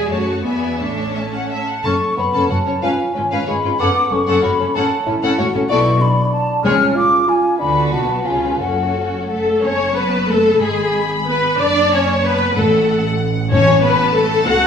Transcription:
Already playing: double bass section E2, cello section G#3, viola section G#4
0.11 double bass section F#2, cello section A3, viola section F#4, violin section C#5 A5
0.44 double bass section E2, viola section B3, cello section B3, violin section D5 E5 G#5
0.79 double bass section A1, cello section A3, viola section D4, violin section C#5 A5
1.15 viola section C#4, violin section E5
1.33 violin section F#5
1.50 violin section E5, flute A5
1.67 violin section F#5
1.84 double bass section F#1, cello section F#2, bassoon A3, viola section C#4, violin section A4 A5, flute C#6
2.17 double bass section F#1, cello section F#2, bassoon B3, viola section C#4, violin section C#4 C#5, flute B5
2.33 double bass section F#1, cello section F#2, viola section C#4, violin section A4 A5
2.50 double bass section F#1, cello section F#2, viola section C#4, bassoon C#4, violin section F#4 F#5, flute A5
2.66 double bass section F#1, cello section F#2, viola section C#4, violin section C#4 C#5
2.82 double bass section G#1, cello section G#2, viola section C#4, bassoon F4, violin section B4 F5, flute G#5
3.14 double bass section G#1, cello section G#2, bassoon C#4, viola section C#4, violin section F4 B4
3.31 double bass section G#1, cello section G#2, viola section C#4, violin section B4 F5
3.47 double bass section G#1, cello section G#2, bassoon G#3, viola section C#4, violin section G#4 C#5, flute B5
3.63 double bass section G#1, cello section G#2, viola section C#4, violin section F4 B4
3.79 double bass section F#1, cello section F#2, bassoon B3, viola section C#4, violin section A4 F#5, flute D6
4.11 double bass section F#1, cello section F#2, bassoon A3, violin section C#4 A4, viola section C#4, flute C#6
4.27 double bass section F#1, cello section F#2, viola section C#4, violin section A4 F#5
4.43 double bass section F#1, cello section F#2, viola section C#4, violin section F#4 C#5, flute B5
4.59 double bass section F#1, cello section F#2, violin section C#4 A4, viola section C#4
4.74 double bass section A1, cello section A2, bassoon C#4, viola section C#4, violin section A4 F#5, flute A5
5.06 double bass section A1, cello section A2, viola section C#4, violin section C#4 A4, bassoon E4
5.23 double bass section A1, cello section A2, viola section C#4, violin section A4 F#5
5.38 double bass section A1, cello section A2, viola section C#4, violin section F#4 C#5, bassoon F#4
5.54 double bass section A1, cello section A2, violin section C#4 A4, viola section C#4
5.69 double bass section B1, cello section B2, viola section B3, bassoon E4, violin section A4 D5, flute C#6
6.01 bassoon D4, flute B5
6.32 flute A5
6.64 double bass section C#2, cello section C#3, timpani C#3, viola section G#3, bassoon C#4, violin section G#4 C#5, flute F6
6.96 bassoon F4, flute D6
7.27 bassoon F4, flute G#5
7.59 double bass section D2, cello section D3, viola section B3, bassoon D4, violin section F#4 B4, flute B5
7.92 double bass section B1, cello section B2, bassoon F#4, flute A5
8.25 double bass section C#2, cello section C#3, viola section C#4, bassoon F4, violin section F4 B4, flute G#5
8.59 double bass section F#1, cello section F#2, bassoon C#4, viola section C#4, violin section F#4 A4, flute F#5
9.29 cello section A3, violin section A4, viola section A4
9.63 double bass section F#1, cello section C#4, viola section C#5, violin section C#5 A5
9.96 cello section B3, viola section B4, violin section B4
10.29 cello section A3, viola section A4, violin section A4
10.61 double bass section G#1, cello section G#3, violin section G#4 B5, viola section G#4
11.26 cello section B3, viola section B4, violin section B4
11.58 double bass section F#1, cello section D4, viola section D5, violin section D5 A5
11.91 cello section C#4, violin section C#5, viola section C#5
12.24 cello section B3, viola section B4, violin section B4
12.55 double bass section A1, timpani A2, cello section A3, viola section A4, violin section A4 F#5
13.51 timpani A2, cello section C#4, viola section C#5, violin section C#5 A5
13.83 cello section B3, violin section B4, viola section B4
14.15 cello section A3, violin section A4, viola section A4
14.46 double bass section C#2, cello section F#4, violin section F#5, viola section F#5

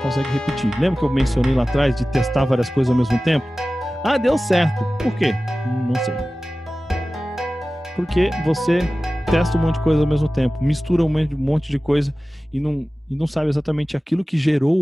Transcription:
Already playing: upright bass E2, trumpet G#4
0.01 cuban tres D4
0.25 high timbale
0.48 upright bass B1, cuban tres G#3, high timbale
0.72 high timbale
0.96 cuban tres B3
1.19 upright bass A1, cuban tres G#4, high timbale, low timbale
1.44 high timbale
1.67 cuban tres G3, low agogo
2.15 cuban tres C4, low agogo
2.38 upright bass E2, cuban tres G4
2.63 low agogo
2.86 cuban tres E4
3.10 upright bass E2, low agogo
3.34 cuban tres G#3
3.57 cuban tres B3, low agogo
3.81 cuban tres D4
4.05 low agogo
4.29 upright bass G#2, cuban tres G#3
4.53 low agogo
4.76 cuban tres B3
5.00 upright bass A2, cuban tres G#4, low timbale, low agogo
5.23 low agogo
5.48 cuban tres G3, low agogo
5.95 cuban tres C4, low agogo
6.18 upright bass E2, cuban tres G4
6.43 low agogo
6.66 cuban tres E4
6.90 upright bass E2, low timbale, low agogo
7.14 cuban tres G#3
7.38 cuban tres B3, low agogo
7.61 cuban tres D4
7.85 low agogo
8.09 upright bass B1, cuban tres G#3
8.32 low agogo
8.56 cuban tres B3
8.80 upright bass A1, cuban tres G#4, low timbale, low agogo
9.04 low agogo
9.27 upright bass A1, cuban tres A3 E4 G4, low timbale

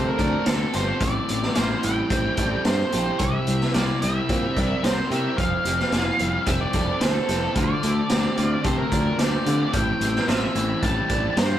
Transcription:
Already playing: distorted electric guitar D3 A3 C4 F4 A4, twelve-string acoustic guitar A4 C5, overdriven electric guitar A4
0.07 lead electric guitar A#4
0.19 fingered electric bass D2, overdriven electric guitar A3, distorted electric guitar A4, twelve-string acoustic guitar D5, kick, closed hi-hat
0.46 fingered electric bass D2, distorted electric guitar C4, lead electric guitar A4, twelve-string acoustic guitar C5, snare, closed hi-hat
0.73 fingered electric bass G1, distorted electric guitar F4, twelve-string acoustic guitar G4, overdriven electric guitar A4, lead electric guitar C5, snare, closed hi-hat
1.00 fingered electric bass A1, distorted electric guitar A2, twelve-string acoustic guitar E4, lead electric guitar D5, kick, closed hi-hat
1.28 fingered electric bass A1, distorted electric guitar C4, twelve-string acoustic guitar G4, closed hi-hat
1.43 snare
1.55 fingered electric bass A1, distorted electric guitar E4, twelve-string acoustic guitar F4, lead electric guitar C5, snare, closed hi-hat
1.83 fingered electric bass A1, distorted electric guitar G3, twelve-string acoustic guitar E4, lead electric guitar G5, closed hi-hat
2.10 fingered electric bass A1, distorted electric guitar C4, twelve-string acoustic guitar G4, kick, closed hi-hat
2.37 fingered electric bass A1, overdriven electric guitar G3, distorted electric guitar A4, twelve-string acoustic guitar D5, kick, closed hi-hat
2.65 fingered electric bass G2, distorted electric guitar C4, twelve-string acoustic guitar C5, lead electric guitar C5, snare, closed hi-hat
2.92 fingered electric bass A#1, distorted electric guitar E4, twelve-string acoustic guitar G4, overdriven electric guitar A4, closed hi-hat
3.19 fingered electric bass C2, distorted electric guitar C3, twelve-string acoustic guitar E4, lead electric guitar E5, kick, closed hi-hat
3.47 fingered electric bass C2, distorted electric guitar C4, twelve-string acoustic guitar G4, closed hi-hat
3.61 snare
3.74 fingered electric bass C2, distorted electric guitar E4, twelve-string acoustic guitar F4, lead electric guitar D5, snare, closed hi-hat
4.01 fingered electric bass C2, distorted electric guitar G3, twelve-string acoustic guitar E4, lead electric guitar E5, closed hi-hat
4.29 fingered electric bass A#2, distorted electric guitar C4, twelve-string acoustic guitar G4, kick, closed hi-hat
4.56 fingered electric bass C2, overdriven electric guitar G3, distorted electric guitar A#4, twelve-string acoustic guitar D5, kick, closed hi-hat
4.83 fingered electric bass C2, distorted electric guitar C4, twelve-string acoustic guitar C5, lead electric guitar C5, snare, closed hi-hat
5.10 fingered electric bass C3, distorted electric guitar E4, twelve-string acoustic guitar G4, overdriven electric guitar A#4, lead electric guitar E5, closed hi-hat
5.38 fingered electric bass F1, distorted electric guitar F3, twelve-string acoustic guitar E4, lead electric guitar F5, kick, closed hi-hat
5.65 fingered electric bass F1, distorted electric guitar C4, twelve-string acoustic guitar G4, closed hi-hat
5.80 snare
5.92 fingered electric bass F1, distorted electric guitar E4, twelve-string acoustic guitar F4, snare, closed hi-hat
6.19 fingered electric bass F1, distorted electric guitar G3, twelve-string acoustic guitar E4, closed hi-hat
6.46 fingered electric bass F1, distorted electric guitar C4, twelve-string acoustic guitar G4, lead electric guitar E5, kick, closed hi-hat
6.61 lead electric guitar D5
6.73 fingered electric bass F1, overdriven electric guitar G3, distorted electric guitar A4, twelve-string acoustic guitar D5, kick, closed hi-hat
7.01 fingered electric bass D2, distorted electric guitar C4, lead electric guitar A4, twelve-string acoustic guitar C5, snare, closed hi-hat
7.29 fingered electric bass F1, distorted electric guitar E4, twelve-string acoustic guitar G4, overdriven electric guitar A4, snare, closed hi-hat
7.56 fingered electric bass D2, distorted electric guitar D3, twelve-string acoustic guitar F4, lead electric guitar D5, kick, closed hi-hat
7.83 fingered electric bass D2, distorted electric guitar A3, twelve-string acoustic guitar A4, closed hi-hat
8.10 fingered electric bass D2, distorted electric guitar C4, twelve-string acoustic guitar G4, snare, closed hi-hat
8.37 fingered electric bass D2, distorted electric guitar D3, twelve-string acoustic guitar F4, closed hi-hat
8.64 fingered electric bass C3, distorted electric guitar A3, twelve-string acoustic guitar A4, lead electric guitar C5, kick, closed hi-hat
8.77 lead electric guitar A#4
8.92 fingered electric bass D2, overdriven electric guitar D3, distorted electric guitar F4, twelve-string acoustic guitar D5, kick, closed hi-hat
9.19 fingered electric bass D2, distorted electric guitar A3, twelve-string acoustic guitar C5, lead electric guitar D5, snare, closed hi-hat
9.46 fingered electric bass D3, distorted electric guitar C4, overdriven electric guitar F4, twelve-string acoustic guitar G4, closed hi-hat
9.73 fingered electric bass A1, distorted electric guitar A2, twelve-string acoustic guitar E4, lead electric guitar G5, kick, closed hi-hat
10.01 fingered electric bass A1, distorted electric guitar G3, twelve-string acoustic guitar G4, closed hi-hat
10.16 snare
10.28 fingered electric bass A1, distorted electric guitar C4, twelve-string acoustic guitar F4, lead electric guitar E5, snare, closed hi-hat
10.55 fingered electric bass A1, distorted electric guitar E3, twelve-string acoustic guitar E4, closed hi-hat
10.82 fingered electric bass A1, distorted electric guitar G3, twelve-string acoustic guitar G4, lead electric guitar A5, kick, closed hi-hat
11.10 fingered electric bass A1, overdriven electric guitar E3, distorted electric guitar E4, twelve-string acoustic guitar D5, kick, closed hi-hat
11.37 fingered electric bass G2, distorted electric guitar G3, twelve-string acoustic guitar C5, lead electric guitar C5, snare, closed hi-hat

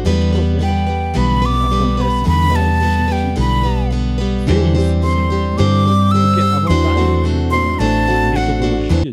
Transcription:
0.05 fingered electric bass E2, steel-string acoustic guitar D3 E3 G3 B3 B4
0.32 steel-string acoustic guitar G3 B3 B4
0.59 steel-string acoustic guitar D3 G3 B3 B4, flute G5
0.87 steel-string acoustic guitar G3 B3 B4
1.14 fingered electric bass B1, steel-string acoustic guitar D3 E3 G3 B3 B4, flute B5
1.42 steel-string acoustic guitar G3 B3 B4, flute D6
1.70 steel-string acoustic guitar D3 G3 B3 B4
1.97 steel-string acoustic guitar G3 B3 B4, flute B5
2.24 fingered electric bass E2, steel-string acoustic guitar D3 E3 G3 B3 B4
2.28 flute B5
2.52 steel-string acoustic guitar G3 B3 B4
2.56 flute A5
2.80 steel-string acoustic guitar D3 G3 B3 B4
3.08 steel-string acoustic guitar G3 B3 B4
3.12 flute G5
3.36 fingered electric bass B1, steel-string acoustic guitar D3 E3 G3 B3 B4, flute B5
3.63 steel-string acoustic guitar G3 B3 B4
3.91 steel-string acoustic guitar D3 G3 B3 B4
4.18 steel-string acoustic guitar G3 B3 B4
4.47 fingered electric bass E2, steel-string acoustic guitar D3 E3 G3 G4 C5, upright piano E3
4.75 steel-string acoustic guitar G3 G4 C5, upright piano C4 D4 G4
5.02 steel-string acoustic guitar D3 G3 G4 C5, upright piano C4, flute C6
5.30 steel-string acoustic guitar G3 G4 C5, upright piano D4
5.57 fingered electric bass G2, steel-string acoustic guitar D3 E3 G3 G4 C5, upright piano C4, flute D6
5.85 steel-string acoustic guitar G3 G4 C5, upright piano C4 D4 G4
6.11 steel-string acoustic guitar D3 G3, flute E6
6.15 steel-string acoustic guitar G4 C5
6.41 steel-string acoustic guitar G3 G4 C5
6.67 steel-string acoustic guitar E2 E3 A3 D4 F#4 C5, fingered electric bass E2, upright piano E3, flute C6
6.96 upright piano A3 C4 F#4, steel-string acoustic guitar A3 D4 F#4 C5
7.24 steel-string acoustic guitar A3 D4 F#4 C5, upright piano A3
7.51 upright piano C4, steel-string acoustic guitar D4 F#4 C5, flute C6
7.55 steel-string acoustic guitar A3
7.79 fingered electric bass A1, steel-string acoustic guitar E2 E3 A3 D4 F#4 C5, upright piano A3, flute A5
8.07 upright piano A3 C4 F#4, steel-string acoustic guitar A3 D4 F#4 C5
8.35 steel-string acoustic guitar A3 D4 F#4 C5, flute F#5
8.62 steel-string acoustic guitar A3 D4 F#4 C5
8.89 steel-string acoustic guitar E2 E3 A3 D4 F#4 C5, fingered electric bass E2, upright piano E3

